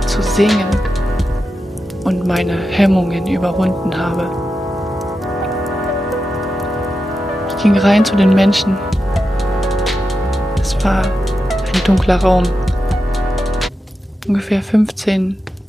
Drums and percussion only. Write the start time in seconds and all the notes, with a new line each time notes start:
0.02 closed hi-hat
0.26 open hi-hat
0.49 clap, closed hi-hat
0.72 kick, closed hi-hat
0.85 cross-stick
0.96 closed hi-hat
1.19 kick, closed hi-hat
8.93 kick, closed hi-hat
9.16 kick, closed hi-hat
9.40 closed hi-hat
9.63 closed hi-hat
9.71 closed hi-hat
9.79 closed hi-hat
9.87 clap, closed hi-hat
10.10 closed hi-hat
10.33 closed hi-hat
10.57 kick, closed hi-hat
10.80 closed hi-hat
11.04 closed hi-hat
11.27 closed hi-hat
11.51 closed hi-hat
11.58 closed hi-hat
11.66 closed hi-hat
11.74 clap, closed hi-hat
11.97 kick, closed hi-hat
12.21 closed hi-hat
12.45 closed hi-hat
12.68 kick, closed hi-hat
12.91 kick, closed hi-hat
13.15 closed hi-hat
13.38 closed hi-hat
13.46 closed hi-hat
13.54 closed hi-hat
13.61 clap, closed hi-hat